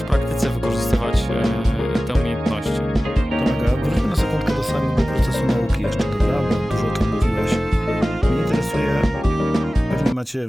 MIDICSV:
0, 0, Header, 1, 7, 480
1, 0, Start_track
1, 0, Tempo, 507185
1, 113, Time_signature, 4, 2, 24, 8
1, 9583, End_track
2, 0, Start_track
2, 0, Title_t, "Clean electric guitar"
2, 0, Program_c, 0, 27
2, 2889, Note_on_c, 0, 68, 73
2, 2894, Note_on_c, 0, 65, 63
2, 2983, Note_off_c, 0, 68, 0
2, 2986, Note_off_c, 0, 65, 0
2, 2996, Note_on_c, 0, 72, 80
2, 3128, Note_off_c, 0, 72, 0
2, 3134, Note_on_c, 0, 70, 74
2, 3140, Note_on_c, 0, 67, 58
2, 3817, Note_off_c, 0, 70, 0
2, 3820, Note_off_c, 0, 67, 0
2, 9583, End_track
3, 0, Start_track
3, 0, Title_t, "Tenor saxophone"
3, 0, Program_c, 1, 66
3, 3774, Note_on_c, 1, 67, 76
3, 3946, Note_off_c, 1, 67, 0
3, 3959, Note_on_c, 1, 70, 87
3, 4220, Note_off_c, 1, 70, 0
3, 4256, Note_on_c, 1, 72, 99
3, 4725, Note_on_c, 1, 70, 90
3, 4739, Note_off_c, 1, 72, 0
3, 5394, Note_off_c, 1, 70, 0
3, 5675, Note_on_c, 1, 68, 90
3, 6337, Note_on_c, 1, 67, 91
3, 6351, Note_off_c, 1, 68, 0
3, 6628, Note_off_c, 1, 67, 0
3, 6641, Note_on_c, 1, 67, 85
3, 6833, Note_on_c, 1, 69, 104
3, 6847, Note_off_c, 1, 67, 0
3, 7591, Note_on_c, 1, 65, 90
3, 7605, Note_off_c, 1, 69, 0
3, 7780, Note_on_c, 1, 68, 94
3, 7794, Note_off_c, 1, 65, 0
3, 8065, Note_on_c, 1, 70, 110
3, 8079, Note_off_c, 1, 68, 0
3, 8733, Note_off_c, 1, 70, 0
3, 8739, Note_on_c, 1, 67, 97
3, 9123, Note_on_c, 1, 65, 79
3, 9137, Note_off_c, 1, 67, 0
3, 9216, Note_on_c, 1, 63, 85
3, 9230, Note_off_c, 1, 65, 0
3, 9508, Note_off_c, 1, 63, 0
3, 9515, Note_on_c, 1, 63, 72
3, 9583, Note_off_c, 1, 63, 0
3, 9583, End_track
4, 0, Start_track
4, 0, Title_t, "Grand piano"
4, 0, Program_c, 2, 0
4, 114, Note_on_c, 2, 46, 70
4, 114, Note_on_c, 2, 58, 78
4, 116, Note_on_c, 2, 65, 74
4, 117, Note_on_c, 2, 68, 75
4, 118, Note_on_c, 2, 73, 86
4, 440, Note_off_c, 2, 58, 0
4, 441, Note_off_c, 2, 65, 0
4, 441, Note_off_c, 2, 68, 0
4, 442, Note_off_c, 2, 73, 0
4, 596, Note_on_c, 2, 68, 80
4, 597, Note_on_c, 2, 58, 85
4, 597, Note_on_c, 2, 73, 94
4, 598, Note_on_c, 2, 65, 74
4, 840, Note_off_c, 2, 46, 0
4, 854, Note_off_c, 2, 58, 0
4, 854, Note_off_c, 2, 68, 0
4, 854, Note_off_c, 2, 73, 0
4, 855, Note_off_c, 2, 65, 0
4, 979, Note_on_c, 2, 58, 79
4, 979, Note_on_c, 2, 65, 73
4, 979, Note_on_c, 2, 68, 77
4, 979, Note_on_c, 2, 75, 87
4, 1104, Note_off_c, 2, 58, 0
4, 1104, Note_off_c, 2, 68, 0
4, 1105, Note_off_c, 2, 65, 0
4, 1105, Note_off_c, 2, 75, 0
4, 1222, Note_on_c, 2, 65, 74
4, 1223, Note_on_c, 2, 58, 90
4, 1223, Note_on_c, 2, 73, 93
4, 1224, Note_on_c, 2, 68, 74
4, 1499, Note_off_c, 2, 65, 0
4, 1500, Note_off_c, 2, 58, 0
4, 1500, Note_off_c, 2, 68, 0
4, 1500, Note_off_c, 2, 73, 0
4, 1693, Note_on_c, 2, 68, 83
4, 1694, Note_on_c, 2, 58, 83
4, 1695, Note_on_c, 2, 65, 76
4, 1698, Note_on_c, 2, 70, 85
4, 1916, Note_off_c, 2, 58, 0
4, 1916, Note_off_c, 2, 68, 0
4, 1917, Note_off_c, 2, 65, 0
4, 1918, Note_off_c, 2, 70, 0
4, 2032, Note_on_c, 2, 51, 70
4, 2032, Note_on_c, 2, 58, 80
4, 2032, Note_on_c, 2, 68, 77
4, 2033, Note_on_c, 2, 63, 75
4, 2033, Note_on_c, 2, 73, 89
4, 2358, Note_off_c, 2, 58, 0
4, 2358, Note_off_c, 2, 68, 0
4, 2358, Note_off_c, 2, 73, 0
4, 2359, Note_off_c, 2, 63, 0
4, 2513, Note_on_c, 2, 58, 83
4, 2513, Note_on_c, 2, 63, 76
4, 2513, Note_on_c, 2, 70, 89
4, 2515, Note_on_c, 2, 68, 78
4, 2758, Note_off_c, 2, 51, 0
4, 2771, Note_off_c, 2, 58, 0
4, 2771, Note_off_c, 2, 63, 0
4, 2771, Note_off_c, 2, 70, 0
4, 2772, Note_off_c, 2, 68, 0
4, 2891, Note_on_c, 2, 63, 72
4, 2893, Note_on_c, 2, 58, 73
4, 2893, Note_on_c, 2, 68, 73
4, 2895, Note_on_c, 2, 73, 82
4, 2989, Note_off_c, 2, 63, 0
4, 2990, Note_off_c, 2, 58, 0
4, 2990, Note_off_c, 2, 68, 0
4, 2992, Note_off_c, 2, 73, 0
4, 2998, Note_on_c, 2, 51, 68
4, 3134, Note_on_c, 2, 58, 79
4, 3135, Note_on_c, 2, 67, 75
4, 3137, Note_on_c, 2, 73, 87
4, 3139, Note_on_c, 2, 63, 79
4, 3415, Note_off_c, 2, 58, 0
4, 3415, Note_off_c, 2, 67, 0
4, 3416, Note_off_c, 2, 73, 0
4, 3417, Note_off_c, 2, 63, 0
4, 3614, Note_on_c, 2, 58, 68
4, 3614, Note_on_c, 2, 63, 64
4, 3616, Note_on_c, 2, 67, 59
4, 3617, Note_on_c, 2, 72, 75
4, 3721, Note_off_c, 2, 51, 0
4, 3835, Note_off_c, 2, 63, 0
4, 3836, Note_off_c, 2, 58, 0
4, 3837, Note_off_c, 2, 67, 0
4, 3837, Note_off_c, 2, 72, 0
4, 3952, Note_on_c, 2, 44, 60
4, 3952, Note_on_c, 2, 67, 63
4, 3953, Note_on_c, 2, 56, 69
4, 3955, Note_on_c, 2, 63, 63
4, 3957, Note_on_c, 2, 72, 80
4, 4277, Note_off_c, 2, 67, 0
4, 4278, Note_off_c, 2, 56, 0
4, 4279, Note_off_c, 2, 63, 0
4, 4280, Note_off_c, 2, 72, 0
4, 4432, Note_on_c, 2, 56, 66
4, 4432, Note_on_c, 2, 67, 63
4, 4434, Note_on_c, 2, 75, 78
4, 4435, Note_on_c, 2, 63, 65
4, 4677, Note_off_c, 2, 44, 0
4, 4690, Note_off_c, 2, 56, 0
4, 4690, Note_off_c, 2, 67, 0
4, 4691, Note_off_c, 2, 75, 0
4, 4692, Note_off_c, 2, 63, 0
4, 4805, Note_on_c, 2, 56, 69
4, 4805, Note_on_c, 2, 63, 57
4, 4807, Note_on_c, 2, 72, 71
4, 4808, Note_on_c, 2, 67, 61
4, 4904, Note_on_c, 2, 48, 60
4, 4906, Note_off_c, 2, 56, 0
4, 4906, Note_off_c, 2, 63, 0
4, 4907, Note_off_c, 2, 67, 0
4, 4907, Note_off_c, 2, 72, 0
4, 5053, Note_on_c, 2, 61, 63
4, 5054, Note_on_c, 2, 58, 69
4, 5055, Note_on_c, 2, 64, 64
4, 5056, Note_on_c, 2, 72, 84
4, 5334, Note_off_c, 2, 61, 0
4, 5335, Note_off_c, 2, 58, 0
4, 5335, Note_off_c, 2, 64, 0
4, 5335, Note_off_c, 2, 72, 0
4, 5526, Note_on_c, 2, 72, 80
4, 5527, Note_on_c, 2, 58, 67
4, 5527, Note_on_c, 2, 64, 62
4, 5529, Note_on_c, 2, 61, 63
4, 5633, Note_off_c, 2, 48, 0
4, 5751, Note_off_c, 2, 72, 0
4, 5752, Note_off_c, 2, 58, 0
4, 5752, Note_off_c, 2, 64, 0
4, 5753, Note_off_c, 2, 61, 0
4, 5869, Note_on_c, 2, 63, 64
4, 5869, Note_on_c, 2, 72, 79
4, 5870, Note_on_c, 2, 56, 71
4, 5870, Note_on_c, 2, 65, 64
4, 6196, Note_off_c, 2, 56, 0
4, 6196, Note_off_c, 2, 63, 0
4, 6196, Note_off_c, 2, 65, 0
4, 6196, Note_off_c, 2, 72, 0
4, 6346, Note_on_c, 2, 56, 69
4, 6347, Note_on_c, 2, 63, 59
4, 6348, Note_on_c, 2, 65, 61
4, 6350, Note_on_c, 2, 72, 77
4, 6607, Note_off_c, 2, 56, 0
4, 6608, Note_off_c, 2, 63, 0
4, 6608, Note_off_c, 2, 65, 0
4, 6609, Note_off_c, 2, 72, 0
4, 6732, Note_on_c, 2, 68, 71
4, 6733, Note_on_c, 2, 56, 65
4, 6734, Note_on_c, 2, 65, 63
4, 6737, Note_on_c, 2, 63, 64
4, 6829, Note_off_c, 2, 68, 0
4, 6830, Note_off_c, 2, 56, 0
4, 6830, Note_off_c, 2, 65, 0
4, 6832, Note_off_c, 2, 63, 0
4, 6975, Note_on_c, 2, 65, 65
4, 6976, Note_on_c, 2, 72, 81
4, 6978, Note_on_c, 2, 57, 74
4, 6980, Note_on_c, 2, 63, 65
4, 7255, Note_off_c, 2, 65, 0
4, 7256, Note_off_c, 2, 72, 0
4, 7257, Note_off_c, 2, 57, 0
4, 7257, Note_off_c, 2, 63, 0
4, 7452, Note_on_c, 2, 65, 67
4, 7453, Note_on_c, 2, 75, 83
4, 7454, Note_on_c, 2, 57, 75
4, 7455, Note_on_c, 2, 63, 60
4, 7675, Note_off_c, 2, 65, 0
4, 7675, Note_off_c, 2, 75, 0
4, 7676, Note_off_c, 2, 57, 0
4, 7676, Note_off_c, 2, 63, 0
4, 7787, Note_on_c, 2, 61, 61
4, 7788, Note_on_c, 2, 46, 66
4, 7788, Note_on_c, 2, 65, 61
4, 7790, Note_on_c, 2, 70, 77
4, 7791, Note_on_c, 2, 56, 71
4, 8115, Note_off_c, 2, 61, 0
4, 8116, Note_off_c, 2, 65, 0
4, 8117, Note_off_c, 2, 56, 0
4, 8117, Note_off_c, 2, 70, 0
4, 8264, Note_on_c, 2, 73, 85
4, 8266, Note_on_c, 2, 61, 61
4, 8268, Note_on_c, 2, 56, 73
4, 8270, Note_on_c, 2, 65, 65
4, 8517, Note_off_c, 2, 46, 0
4, 8527, Note_off_c, 2, 73, 0
4, 8528, Note_off_c, 2, 61, 0
4, 8529, Note_off_c, 2, 56, 0
4, 8529, Note_off_c, 2, 65, 0
4, 8649, Note_on_c, 2, 65, 63
4, 8649, Note_on_c, 2, 67, 75
4, 8650, Note_on_c, 2, 56, 64
4, 8650, Note_on_c, 2, 61, 60
4, 8748, Note_off_c, 2, 65, 0
4, 8749, Note_off_c, 2, 56, 0
4, 8749, Note_off_c, 2, 61, 0
4, 8749, Note_off_c, 2, 67, 0
4, 8749, Note_on_c, 2, 51, 63
4, 8894, Note_on_c, 2, 55, 73
4, 8894, Note_on_c, 2, 61, 69
4, 8894, Note_on_c, 2, 70, 84
4, 8895, Note_on_c, 2, 63, 66
4, 9175, Note_off_c, 2, 61, 0
4, 9176, Note_off_c, 2, 55, 0
4, 9176, Note_off_c, 2, 63, 0
4, 9176, Note_off_c, 2, 70, 0
4, 9371, Note_on_c, 2, 61, 64
4, 9373, Note_on_c, 2, 55, 76
4, 9374, Note_on_c, 2, 63, 63
4, 9374, Note_on_c, 2, 70, 73
4, 9478, Note_off_c, 2, 51, 0
4, 9583, Note_off_c, 2, 55, 0
4, 9583, Note_off_c, 2, 61, 0
4, 9583, Note_off_c, 2, 63, 0
4, 9583, Note_off_c, 2, 70, 0
4, 9583, End_track
5, 0, Start_track
5, 0, Title_t, "Tonewheel organ"
5, 0, Program_c, 3, 16
5, 0, Note_on_c, 3, 65, 66
5, 104, Note_off_c, 3, 65, 0
5, 124, Note_on_c, 3, 53, 67
5, 124, Note_on_c, 3, 61, 62
5, 124, Note_on_c, 3, 68, 75
5, 125, Note_on_c, 3, 58, 64
5, 1999, Note_off_c, 3, 53, 0
5, 1999, Note_off_c, 3, 58, 0
5, 1999, Note_off_c, 3, 61, 0
5, 1999, Note_off_c, 3, 68, 0
5, 2033, Note_on_c, 3, 51, 65
5, 2033, Note_on_c, 3, 67, 56
5, 2036, Note_on_c, 3, 58, 64
5, 2038, Note_on_c, 3, 61, 62
5, 2093, Note_on_c, 3, 68, 73
5, 2100, Note_off_c, 3, 67, 0
5, 2972, Note_off_c, 3, 51, 0
5, 2973, Note_off_c, 3, 58, 0
5, 2974, Note_off_c, 3, 61, 0
5, 2992, Note_on_c, 3, 61, 65
5, 2993, Note_on_c, 3, 58, 66
5, 2994, Note_on_c, 3, 67, 81
5, 2996, Note_on_c, 3, 51, 74
5, 3003, Note_off_c, 3, 68, 0
5, 3932, Note_off_c, 3, 58, 0
5, 3932, Note_off_c, 3, 61, 0
5, 3932, Note_off_c, 3, 67, 0
5, 3933, Note_off_c, 3, 51, 0
5, 3956, Note_on_c, 3, 65, 49
5, 3957, Note_on_c, 3, 60, 53
5, 3959, Note_on_c, 3, 51, 55
5, 3959, Note_on_c, 3, 56, 52
5, 4016, Note_on_c, 3, 67, 67
5, 4021, Note_off_c, 3, 65, 0
5, 4894, Note_off_c, 3, 60, 0
5, 4895, Note_off_c, 3, 51, 0
5, 4895, Note_off_c, 3, 56, 0
5, 4913, Note_on_c, 3, 48, 59
5, 4915, Note_on_c, 3, 52, 62
5, 4917, Note_on_c, 3, 61, 57
5, 4918, Note_on_c, 3, 70, 69
5, 4924, Note_off_c, 3, 67, 0
5, 5852, Note_off_c, 3, 48, 0
5, 5853, Note_off_c, 3, 52, 0
5, 5854, Note_off_c, 3, 61, 0
5, 5854, Note_off_c, 3, 70, 0
5, 5880, Note_on_c, 3, 53, 58
5, 5881, Note_on_c, 3, 63, 52
5, 5883, Note_on_c, 3, 60, 54
5, 5883, Note_on_c, 3, 68, 63
5, 6816, Note_off_c, 3, 53, 0
5, 6816, Note_off_c, 3, 63, 0
5, 6817, Note_off_c, 3, 60, 0
5, 6817, Note_off_c, 3, 68, 0
5, 6836, Note_on_c, 3, 63, 60
5, 6839, Note_on_c, 3, 69, 72
5, 6840, Note_on_c, 3, 53, 66
5, 6843, Note_on_c, 3, 60, 58
5, 7774, Note_off_c, 3, 63, 0
5, 7775, Note_off_c, 3, 69, 0
5, 7776, Note_off_c, 3, 53, 0
5, 7778, Note_off_c, 3, 60, 0
5, 7792, Note_on_c, 3, 53, 57
5, 7792, Note_on_c, 3, 58, 51
5, 7792, Note_on_c, 3, 61, 53
5, 7793, Note_on_c, 3, 67, 54
5, 7854, Note_on_c, 3, 68, 60
5, 7860, Note_off_c, 3, 67, 0
5, 8730, Note_off_c, 3, 58, 0
5, 8732, Note_off_c, 3, 53, 0
5, 8732, Note_off_c, 3, 61, 0
5, 8741, Note_on_c, 3, 58, 56
5, 8746, Note_on_c, 3, 61, 62
5, 8746, Note_on_c, 3, 67, 69
5, 8750, Note_on_c, 3, 51, 65
5, 8764, Note_off_c, 3, 68, 0
5, 9583, Note_off_c, 3, 51, 0
5, 9583, Note_off_c, 3, 58, 0
5, 9583, Note_off_c, 3, 61, 0
5, 9583, Note_off_c, 3, 67, 0
5, 9583, End_track
6, 0, Start_track
6, 0, Title_t, "Fingered electric bass"
6, 0, Program_c, 4, 33
6, 114, Note_on_c, 4, 34, 99
6, 602, Note_off_c, 4, 34, 0
6, 602, Note_on_c, 4, 32, 88
6, 1005, Note_off_c, 4, 32, 0
6, 1080, Note_on_c, 4, 36, 93
6, 1484, Note_off_c, 4, 36, 0
6, 1563, Note_on_c, 4, 37, 73
6, 1966, Note_off_c, 4, 37, 0
6, 2036, Note_on_c, 4, 39, 95
6, 2442, Note_off_c, 4, 39, 0
6, 2515, Note_on_c, 4, 37, 82
6, 2921, Note_off_c, 4, 37, 0
6, 2994, Note_on_c, 4, 39, 103
6, 3234, Note_off_c, 4, 39, 0
6, 3278, Note_on_c, 4, 37, 83
6, 3442, Note_off_c, 4, 37, 0
6, 3475, Note_on_c, 4, 31, 82
6, 3880, Note_off_c, 4, 31, 0
6, 3952, Note_on_c, 4, 32, 91
6, 4359, Note_off_c, 4, 32, 0
6, 4433, Note_on_c, 4, 39, 78
6, 4839, Note_off_c, 4, 39, 0
6, 4912, Note_on_c, 4, 36, 100
6, 5319, Note_off_c, 4, 36, 0
6, 5393, Note_on_c, 4, 31, 81
6, 5800, Note_off_c, 4, 31, 0
6, 5872, Note_on_c, 4, 29, 94
6, 6279, Note_off_c, 4, 29, 0
6, 6345, Note_on_c, 4, 32, 95
6, 6755, Note_off_c, 4, 32, 0
6, 6832, Note_on_c, 4, 29, 100
6, 7239, Note_off_c, 4, 29, 0
6, 7315, Note_on_c, 4, 33, 80
6, 7721, Note_off_c, 4, 33, 0
6, 7789, Note_on_c, 4, 34, 105
6, 8198, Note_off_c, 4, 34, 0
6, 8267, Note_on_c, 4, 37, 84
6, 8677, Note_off_c, 4, 37, 0
6, 8754, Note_on_c, 4, 39, 101
6, 9161, Note_off_c, 4, 39, 0
6, 9233, Note_on_c, 4, 34, 78
6, 9583, Note_off_c, 4, 34, 0
6, 9583, End_track
7, 0, Start_track
7, 0, Title_t, "Drums"
7, 115, Note_on_c, 9, 36, 110
7, 117, Note_on_c, 9, 42, 90
7, 210, Note_off_c, 9, 36, 0
7, 211, Note_off_c, 9, 42, 0
7, 400, Note_on_c, 9, 42, 73
7, 403, Note_on_c, 9, 38, 94
7, 494, Note_off_c, 9, 42, 0
7, 497, Note_off_c, 9, 38, 0
7, 596, Note_on_c, 9, 42, 84
7, 690, Note_off_c, 9, 42, 0
7, 879, Note_on_c, 9, 36, 80
7, 883, Note_on_c, 9, 42, 53
7, 885, Note_on_c, 9, 38, 95
7, 973, Note_off_c, 9, 36, 0
7, 978, Note_off_c, 9, 42, 0
7, 980, Note_off_c, 9, 38, 0
7, 1067, Note_on_c, 9, 42, 78
7, 1079, Note_on_c, 9, 36, 100
7, 1162, Note_off_c, 9, 42, 0
7, 1173, Note_off_c, 9, 36, 0
7, 1361, Note_on_c, 9, 42, 69
7, 1363, Note_on_c, 9, 38, 97
7, 1456, Note_off_c, 9, 42, 0
7, 1458, Note_off_c, 9, 38, 0
7, 1556, Note_on_c, 9, 42, 88
7, 1562, Note_on_c, 9, 36, 87
7, 1651, Note_off_c, 9, 42, 0
7, 1656, Note_off_c, 9, 36, 0
7, 1844, Note_on_c, 9, 42, 66
7, 1848, Note_on_c, 9, 38, 100
7, 1939, Note_off_c, 9, 42, 0
7, 1943, Note_off_c, 9, 38, 0
7, 2036, Note_on_c, 9, 36, 115
7, 2036, Note_on_c, 9, 42, 95
7, 2131, Note_off_c, 9, 36, 0
7, 2131, Note_off_c, 9, 42, 0
7, 2326, Note_on_c, 9, 42, 68
7, 2329, Note_on_c, 9, 38, 90
7, 2420, Note_off_c, 9, 42, 0
7, 2423, Note_off_c, 9, 38, 0
7, 2519, Note_on_c, 9, 42, 86
7, 2614, Note_off_c, 9, 42, 0
7, 2795, Note_on_c, 9, 36, 83
7, 2798, Note_on_c, 9, 42, 55
7, 2799, Note_on_c, 9, 38, 96
7, 2890, Note_off_c, 9, 36, 0
7, 2892, Note_off_c, 9, 42, 0
7, 2894, Note_off_c, 9, 38, 0
7, 2987, Note_on_c, 9, 42, 77
7, 2995, Note_on_c, 9, 36, 102
7, 3081, Note_off_c, 9, 42, 0
7, 3089, Note_off_c, 9, 36, 0
7, 3273, Note_on_c, 9, 42, 67
7, 3275, Note_on_c, 9, 38, 97
7, 3368, Note_off_c, 9, 42, 0
7, 3370, Note_off_c, 9, 38, 0
7, 3470, Note_on_c, 9, 42, 82
7, 3476, Note_on_c, 9, 36, 93
7, 3565, Note_off_c, 9, 42, 0
7, 3570, Note_off_c, 9, 36, 0
7, 3754, Note_on_c, 9, 36, 92
7, 3754, Note_on_c, 9, 42, 72
7, 3758, Note_on_c, 9, 38, 100
7, 3849, Note_off_c, 9, 36, 0
7, 3849, Note_off_c, 9, 42, 0
7, 3853, Note_off_c, 9, 38, 0
7, 3951, Note_on_c, 9, 36, 107
7, 3953, Note_on_c, 9, 42, 92
7, 4045, Note_off_c, 9, 36, 0
7, 4047, Note_off_c, 9, 42, 0
7, 4236, Note_on_c, 9, 42, 69
7, 4240, Note_on_c, 9, 38, 90
7, 4331, Note_off_c, 9, 42, 0
7, 4334, Note_off_c, 9, 38, 0
7, 4435, Note_on_c, 9, 42, 90
7, 4530, Note_off_c, 9, 42, 0
7, 4711, Note_on_c, 9, 36, 75
7, 4712, Note_on_c, 9, 42, 57
7, 4714, Note_on_c, 9, 38, 92
7, 4805, Note_off_c, 9, 36, 0
7, 4807, Note_off_c, 9, 42, 0
7, 4809, Note_off_c, 9, 38, 0
7, 4897, Note_on_c, 9, 42, 74
7, 4910, Note_on_c, 9, 36, 102
7, 4991, Note_off_c, 9, 42, 0
7, 5005, Note_off_c, 9, 36, 0
7, 5193, Note_on_c, 9, 42, 71
7, 5195, Note_on_c, 9, 38, 95
7, 5287, Note_off_c, 9, 42, 0
7, 5289, Note_off_c, 9, 38, 0
7, 5385, Note_on_c, 9, 42, 82
7, 5393, Note_on_c, 9, 36, 86
7, 5479, Note_off_c, 9, 42, 0
7, 5488, Note_off_c, 9, 36, 0
7, 5670, Note_on_c, 9, 42, 74
7, 5674, Note_on_c, 9, 38, 109
7, 5764, Note_off_c, 9, 42, 0
7, 5768, Note_off_c, 9, 38, 0
7, 5870, Note_on_c, 9, 36, 113
7, 5870, Note_on_c, 9, 42, 88
7, 5965, Note_off_c, 9, 36, 0
7, 5965, Note_off_c, 9, 42, 0
7, 6157, Note_on_c, 9, 42, 66
7, 6160, Note_on_c, 9, 38, 93
7, 6252, Note_off_c, 9, 42, 0
7, 6255, Note_off_c, 9, 38, 0
7, 6353, Note_on_c, 9, 42, 89
7, 6448, Note_off_c, 9, 42, 0
7, 6630, Note_on_c, 9, 36, 75
7, 6632, Note_on_c, 9, 42, 57
7, 6634, Note_on_c, 9, 38, 97
7, 6725, Note_off_c, 9, 36, 0
7, 6727, Note_off_c, 9, 42, 0
7, 6729, Note_off_c, 9, 38, 0
7, 6822, Note_on_c, 9, 42, 76
7, 6831, Note_on_c, 9, 36, 105
7, 6916, Note_off_c, 9, 42, 0
7, 6926, Note_off_c, 9, 36, 0
7, 7115, Note_on_c, 9, 42, 66
7, 7117, Note_on_c, 9, 38, 102
7, 7209, Note_off_c, 9, 42, 0
7, 7211, Note_off_c, 9, 38, 0
7, 7301, Note_on_c, 9, 42, 87
7, 7312, Note_on_c, 9, 36, 91
7, 7396, Note_off_c, 9, 42, 0
7, 7406, Note_off_c, 9, 36, 0
7, 7591, Note_on_c, 9, 42, 74
7, 7595, Note_on_c, 9, 38, 103
7, 7685, Note_off_c, 9, 42, 0
7, 7690, Note_off_c, 9, 38, 0
7, 7787, Note_on_c, 9, 36, 105
7, 7790, Note_on_c, 9, 42, 89
7, 7882, Note_off_c, 9, 36, 0
7, 7885, Note_off_c, 9, 42, 0
7, 8075, Note_on_c, 9, 42, 66
7, 8078, Note_on_c, 9, 38, 88
7, 8170, Note_off_c, 9, 42, 0
7, 8173, Note_off_c, 9, 38, 0
7, 8271, Note_on_c, 9, 42, 87
7, 8366, Note_off_c, 9, 42, 0
7, 8549, Note_on_c, 9, 42, 55
7, 8550, Note_on_c, 9, 36, 86
7, 8551, Note_on_c, 9, 38, 101
7, 8644, Note_off_c, 9, 36, 0
7, 8644, Note_off_c, 9, 42, 0
7, 8646, Note_off_c, 9, 38, 0
7, 8741, Note_on_c, 9, 42, 77
7, 8751, Note_on_c, 9, 36, 100
7, 8836, Note_off_c, 9, 42, 0
7, 8846, Note_off_c, 9, 36, 0
7, 9031, Note_on_c, 9, 42, 67
7, 9033, Note_on_c, 9, 38, 96
7, 9126, Note_off_c, 9, 42, 0
7, 9128, Note_off_c, 9, 38, 0
7, 9229, Note_on_c, 9, 42, 91
7, 9235, Note_on_c, 9, 36, 88
7, 9323, Note_off_c, 9, 42, 0
7, 9330, Note_off_c, 9, 36, 0
7, 9517, Note_on_c, 9, 42, 68
7, 9521, Note_on_c, 9, 38, 106
7, 9583, Note_off_c, 9, 38, 0
7, 9583, Note_off_c, 9, 42, 0
7, 9583, End_track
0, 0, End_of_file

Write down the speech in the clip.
w praktyce wykorzystywać e, te umiejętności. Tomek, a wróćmy na sekundkę do samego procesu nauki jeszcze, dobra? Bo dużo o tym mówiłeś. Mnie interesuje, pewnie macie,